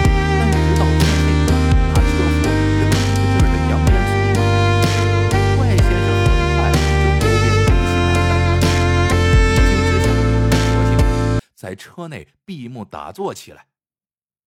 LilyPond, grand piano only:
<<
  \new Staff \with { instrumentName = "Grand piano" } { \time 4/4 \key g \minor \tempo 4 = 63 <bes c' ees' g'>8 <bes c' ees' f'>8 <bes c' g'>8 <bes c' ees' g'>8 <ees bes c' bes'>8 <bes c' ees' g'>8 <bes c' ees' g'>8 <bes c' ees' f'>8 | <bes d' f' g'>8 <bes d' f' bes'>8 <bes d' f' a'>8 <bes d' f' bes'>8 <bes d' f' g'>8 <bes d' f' g'>8 <bes d' f' g'>8 <bes d' f' a'>8 | <c' d' f' a'>8 <c' d' f' a'>8 <c' d' f' a'>8 <c' d' f' c''>8 <c' d' f' c''>8 <c' d' f' a'>8 <c' d' f' a'>8 <c' d' f' a'>8 | }
  \new Staff \with { instrumentName = "Grand piano" } { \clef bass \time 4/4 \key g \minor ees4. r2 r8 | g,4. r2 r8 | r1 | }
>>